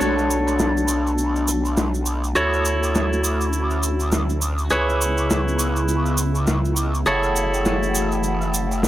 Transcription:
0.00 wobble bass B1, ambient pad A3 B3 D4, clean electric guitar D4 F#4 A4 C#5, crash, cabasa
0.19 cabasa
0.30 cabasa
0.48 cabasa
0.59 snare, cabasa
0.77 cabasa
0.88 cross-stick, cabasa
1.07 cabasa
1.18 cabasa
1.36 cabasa
1.48 cross-stick, cabasa
1.65 cabasa
1.77 snare, cabasa
1.94 cabasa
2.06 cabasa
2.24 cabasa
2.35 wobble bass D2, ambient pad D3 C#4 F#4, clean electric guitar E4 F#4 A4 C#5, cabasa
2.53 cabasa
2.65 cabasa
2.83 cabasa
2.95 snare, cabasa
3.13 cabasa
3.24 cabasa
3.41 cabasa
3.53 cabasa
3.70 cabasa
3.83 cabasa
4.00 cabasa
4.12 snare, cabasa
4.30 cabasa
4.42 cabasa
4.58 cabasa
4.70 wobble bass C#2, ambient pad C#3 B3 E4, clean electric guitar E4 G#4 B4 C#5, cabasa
4.89 cabasa
5.01 cabasa
5.18 cabasa
5.30 snare, cabasa
5.48 cabasa
5.59 cross-stick, cabasa
5.66 cross-stick
5.70 cross-stick
5.76 cross-stick, cabasa
5.79 cross-stick
5.85 cross-stick, cabasa
6.06 cabasa
6.17 cross-stick, cabasa
6.35 cabasa
6.47 snare, cabasa
6.65 cabasa
6.76 cabasa
6.94 cabasa
7.06 wobble bass F#1, ambient pad E3 A3 F#4, clean electric guitar E4 G#4 A4 C#5, cabasa
7.23 cabasa
7.36 cabasa
7.54 cabasa
7.65 snare, cabasa
7.83 cabasa
7.95 cabasa
8.12 cabasa
8.23 cabasa
8.41 cross-stick, cabasa
8.54 cabasa
8.72 cabasa
8.83 snare, cabasa

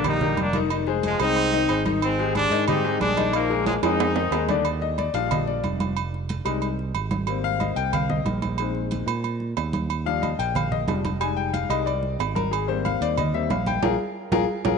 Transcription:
Already playing: fingered electric bass A#1
0.04 grand piano G3 G4 A#4, horn section A#3 D#4, high conga, low conga, low agogo
0.21 grand piano G3 G4 A#4, high conga, low conga
0.37 fingered electric bass F1, horn section A#3, high conga, low agogo
0.41 horn section D4
0.53 grand piano D#3 D#4 D#5, high conga, low agogo
0.70 grand piano D#3 D#4 D#5, high conga, low agogo
0.87 grand piano G#3 G#4 C5, high conga
1.03 horn section F3 G#3, high conga, low agogo
1.20 fingered electric bass C2, grand piano G#3 G#4 C5, horn section C4 D#4, high conga, low agogo
1.36 high conga, low agogo
1.53 grand piano D#3 D#4 D#5, high conga
1.69 fingered electric bass G#1, grand piano G#3 G#4 C5, high conga, low agogo
1.85 grand piano D#3 D#4 D#5, high conga, low agogo
2.02 horn section G#3 C4, high conga, low agogo
2.19 grand piano G#3 G4 G#4, high conga
2.35 horn section G#3 D4, high conga, low agogo
2.50 fingered electric bass G#2, grand piano D#3 D#4 D#5, low agogo
2.67 grand piano G3 G4 G#4, horn section C4 D#4, high conga, low conga, low agogo
2.85 grand piano G#3 G4 G#4, high conga
3.00 fingered electric bass A#1, horn section G#3 D4, high conga, low agogo
3.17 grand piano D#3 D#4 D#5, high conga, low agogo
3.33 grand piano D#3 D#4 D#5, horn section F3 A#3, high conga, low agogo
3.50 grand piano G#3 G#4 A#4, high conga
3.66 horn section F3 G#3, high conga, high timbale, low agogo
3.83 fingered electric bass F2, grand piano G#3 G#4 A#4, horn section C4 D#4, high conga, high timbale, low agogo
4.00 high conga, low timbale, low agogo
4.16 grand piano D#3 D#4 D#5, high conga, low timbale
4.31 fingered electric bass D#2, grand piano G#3 G#4 A#4, high conga, low timbale, low agogo
4.48 grand piano D3 D4 D5, high conga, low timbale, low agogo
4.65 high conga, low agogo
4.81 grand piano D#5, high conga
4.98 grand piano D5, high conga, low agogo
5.14 fingered electric bass A#1, grand piano F3 G3 D4 F5, low agogo
5.31 grand piano D#5, high conga, low conga, low agogo
5.47 grand piano D5, high conga
5.63 fingered electric bass F1, high conga, low agogo
5.80 high conga, low agogo
5.97 high conga, low agogo
6.14 high conga
6.29 high conga, low agogo
6.45 fingered electric bass C2, grand piano G3 G#3 D#4, high conga, low agogo
6.62 high conga, low agogo
6.79 high conga
6.94 fingered electric bass G#1, high conga, low agogo
7.11 high conga, low agogo
7.27 grand piano G3 A#3 C4, high conga, low agogo
7.44 grand piano F5, high conga
7.60 grand piano D#5, high conga, low agogo
7.76 fingered electric bass C2, grand piano G5, low agogo
7.93 grand piano F5, high conga, low conga, low agogo
8.10 grand piano D#5, high conga, low conga
8.25 fingered electric bass A#1, high conga, low agogo
8.42 high conga, low agogo
8.58 grand piano D#3 G#3 C4, high conga, low agogo
8.75 high conga
8.91 high conga, low agogo
9.06 fingered electric bass A#2, high conga, low agogo
9.24 high conga, low agogo
9.40 high conga
9.57 fingered electric bass D#2, high conga, low timbale, low agogo
9.73 high conga, low agogo
9.90 high conga, low agogo
10.06 grand piano F3 G3 D4 F5, high conga
10.22 grand piano D#5, high conga, low agogo
10.39 fingered electric bass A#1, grand piano G5, low agogo
10.55 grand piano F5, high conga, low conga, low agogo
10.72 grand piano D#5, high conga, low conga
10.87 fingered electric bass F1, grand piano F3 G3 D4, high conga, low timbale, low agogo
11.05 high conga, low agogo
11.20 grand piano G3 G#3 D#4 G#5, high conga, low agogo
11.37 grand piano G5, high conga
11.53 grand piano F5, high conga, low agogo
11.69 fingered electric bass C2, grand piano G3 G#3 D#4 D#5, high conga, low agogo
11.86 grand piano D5, high conga, low agogo
12.03 high conga
12.19 fingered electric bass G#1, high conga, low timbale, low agogo
12.35 grand piano A#4, high conga, low agogo
12.51 grand piano G#4, high conga, low agogo
12.68 grand piano G3 A#3 C4 C5, high conga
12.85 grand piano F5, high conga, low agogo
13.01 fingered electric bass D#2, grand piano D5, low agogo
13.18 grand piano D#5, high conga, low conga, low agogo
13.34 grand piano G3 A#3 C4 E5, high conga
13.50 fingered electric bass A#1, grand piano F5, high conga, low timbale, low agogo
13.66 grand piano G5, high conga, low agogo
13.82 fingered electric bass A#1, grand piano F4 G#4 A#4, high conga, high timbale
14.32 fingered electric bass A#1, grand piano F4 G#4 A#4, high conga, high timbale
14.65 fingered electric bass A#1, grand piano F4 G#4 A#4, high conga, high timbale

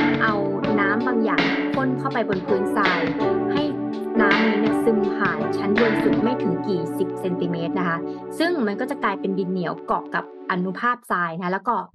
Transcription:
Already playing: upright bass F#1, synth keys A#3 D4 E4 A4
0.13 kick, closed hi-hat
0.27 kick, closed hi-hat
0.62 upright bass B1, synth keys C#4 D4 F#4, kick, closed hi-hat
0.68 synth keys A4
1.00 closed hi-hat
1.38 finger snap, snare, closed hi-hat
1.72 upright bass F#1, kick, closed hi-hat
2.10 closed hi-hat
2.33 kick
2.46 upright bass A1, synth keys C#4 D4 F#4, closed hi-hat
2.52 synth keys B4
2.83 finger snap, snare, closed hi-hat
3.05 kick, closed hi-hat
3.18 upright bass B1, synth keys A3 D4 F#4, closed hi-hat
3.24 synth keys G4
3.56 kick, closed hi-hat
3.93 closed hi-hat
4.15 synth keys A3 D4 F#4
4.20 synth keys A4
4.30 finger snap, snare, closed hi-hat
4.65 upright bass D2, synth keys A3 D4 F#4, kick, closed hi-hat
4.70 synth keys G4
5.03 closed hi-hat
5.25 kick, closed hi-hat
5.38 upright bass A1, synth keys A3 D4 F#4, closed hi-hat
5.44 synth keys G4
5.75 upright bass F#1, synth keys A#3 D4, finger snap, snare, closed hi-hat
5.79 synth keys E4 A4
6.00 synth keys C#4, kick
6.10 upright bass B1, synth keys D4, kick
6.18 synth keys F#4
6.25 synth keys A4

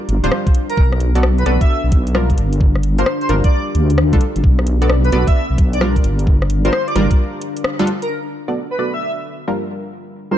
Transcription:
Already playing: synth stab G3 D4 F4 A#4, ambient pad D4 G4 F5 A#5
0.09 wobble bass G1, closed hi-hat
0.24 wobble bass D1, synth stab G3 D4 F4 C5, closed hi-hat
0.32 cross-stick
0.47 kick, closed hi-hat
0.55 closed hi-hat
0.69 digital synth lead A#4, closed hi-hat
0.77 wobble bass B1, kick
0.92 cross-stick
1.00 closed hi-hat
1.15 synth stab B3 F#4 A4 D5, ambient pad A4 B5, closed hi-hat
1.23 cross-stick
1.38 digital synth lead B4, closed hi-hat
1.46 wobble bass B1, synth stab B3 F#4 A4 D5, digital synth lead B4, cross-stick, closed hi-hat
1.61 digital synth lead E5, kick, closed hi-hat
1.69 digital synth lead E5
1.84 wobble bass B1
1.92 kick, closed hi-hat
2.07 closed hi-hat
2.15 synth stab G3 D4 F4 A#4, cross-stick
2.30 kick, closed hi-hat
2.38 wobble bass G1, closed hi-hat
2.53 closed hi-hat
2.61 kick
2.75 ambient pad G4, cross-stick
2.83 closed hi-hat
2.93 ambient pad F5 A#5
2.98 synth stab G3 D4 F4 A#4, digital synth lead C5, closed hi-hat
3.06 cross-stick
3.21 digital synth lead C5, closed hi-hat
3.29 wobble bass G1, synth stab G3 D4 F4 A#4, closed hi-hat
3.44 digital synth lead D5, kick, closed hi-hat
3.52 digital synth lead D5
3.75 wobble bass D2, closed hi-hat
3.90 closed hi-hat
3.98 cross-stick
4.13 wobble bass C2, synth stab G3 D4 F4 A4, kick, closed hi-hat
4.21 closed hi-hat
4.36 wobble bass G1, closed hi-hat
4.44 wobble bass B1, kick
4.59 cross-stick
4.67 closed hi-hat
4.79 synth stab B3 F#4 A4 D5, ambient pad A4, closed hi-hat
4.90 cross-stick
5.04 digital synth lead B4, closed hi-hat
5.12 wobble bass B1, synth stab B3 F#4 A4 D5, digital synth lead B4, closed hi-hat
5.27 digital synth lead E5, kick, closed hi-hat
5.35 digital synth lead E5
5.50 wobble bass B1
5.58 kick, closed hi-hat
5.73 digital synth lead D5, closed hi-hat
5.81 synth stab G3 D4 F4 A#4, cross-stick
5.96 kick, closed hi-hat
6.04 wobble bass G1, closed hi-hat
6.19 ambient pad F5, closed hi-hat
6.27 kick
6.31 ambient pad G4
6.42 cross-stick
6.50 closed hi-hat
6.65 synth stab G3 D4 F4 A#4, digital synth lead C5, closed hi-hat
6.73 digital synth lead C5, cross-stick
6.88 digital synth lead D5, closed hi-hat
6.93 wobble bass G1, synth stab G3 D4 F4 A#4, digital synth lead D5, ambient pad A#5, cross-stick, closed hi-hat
7.11 kick, closed hi-hat
7.42 closed hi-hat
7.57 closed hi-hat
7.64 cross-stick
7.79 synth stab G3 D4 F4 A4, closed hi-hat
7.87 closed hi-hat
8.02 digital synth lead A#4, closed hi-hat
8.33 ambient pad F#5
8.48 synth stab B3 F#4 A4 D5
8.54 ambient pad A4
8.71 digital synth lead B4
8.79 synth stab B3 F#4 A4 D5, digital synth lead B4
8.94 digital synth lead E5
9.02 digital synth lead E5
9.48 synth stab G3 D4 F4 A#4
9.84 ambient pad G4
10.31 synth stab G3 D4 F4 A#4, digital synth lead C5

